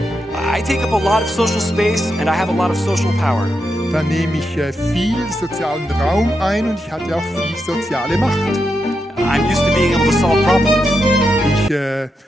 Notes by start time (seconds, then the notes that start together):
Already playing: D4 G4 A#4
0.01 D5
0.10 A#1 D3
0.28 D#2 G3 D#4 G4 C5 A#5
0.64 G3 D#4 G4 C5 D#6
1.00 G3 D#4 G4 A#4 C5 G6
1.37 F2 A3 D#4 G4 A4 C5 F6
1.73 A3 D#4 G4 C5 D#6
2.10 A4 D6
2.40 D#6
2.47 G2 A#3 D4 G4 A#4 G5
2.55 F5
2.62 G5
2.84 A#3 D4 G4 A#4 D6
3.03 C6
3.21 A#3 D4 G4 A#4 A#5
3.41 A4
3.60 F2 A#3 F4 A#4 C5 D6
3.98 A#3 F4 F5 C6
4.20 D#5
4.37 C4 F4 D5
4.58 C5
4.75 A#1 D4 D5
4.94 F4 F5
5.12 F3 D4 A#4 A#5
5.31 A4 A5
5.50 F3 D4 G4 G5
5.69 F4 F5
5.87 D#2 G4 G5
6.06 F4 F5
6.24 G3 C4 D#4 D#5
6.61 G3 C4
6.98 F2 F4 F5
7.16 A4 A5
7.34 A3 F4 D5 D6
7.53 C5 C6
7.71 A3 F4 A#4 A#5
7.90 A4 A5
8.08 G1 A#4 A#5
8.27 A4 A5
8.44 A#3 D4 G4 G5
8.82 A#3 D4
9.17 F1 A#3 D4 F4 F5
9.36 G#4 G#5
9.55 D5 D6
9.73 C5 C6
9.91 A#4 A#5
10.09 G#4 G#5
10.29 G1 D#4 G4 G5
10.47 A#4 A#5
10.65 D#5 D#6
10.84 D5 D6
11.03 C5 C6
11.21 A#4 A#5
11.40 G#1 F3 G#4 G#5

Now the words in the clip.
I take up a lot of social space and I have a lot of social power. Da nehme ich äh, viel sozialen Raum ein und ich hatte auch viel soziale Macht. I'm used to being able to solve problems. Ich äh,